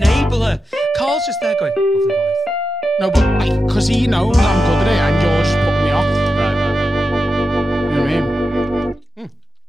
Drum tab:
CC |x-----------|x-----------|
HH |x--------x-x|------------|
SD |---------o--|------------|
BD |o--------o--|o-----------|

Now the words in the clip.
enabler. Carl's just there going, lovely voice. No, but like, because he knows I'm good at it and you're just putting me off. Right, right, right. You know what I mean? Mm. Mm.